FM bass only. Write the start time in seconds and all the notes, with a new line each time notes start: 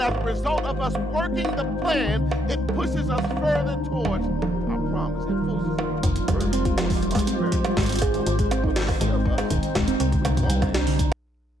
0.08 G#1
2.07 C2
4.05 D#1
6.03 F1
6.28 F1
7.77 G#1
8.26 G#1
9.01 G#1
9.50 D#1
9.75 D#1
10.00 C2
10.25 C2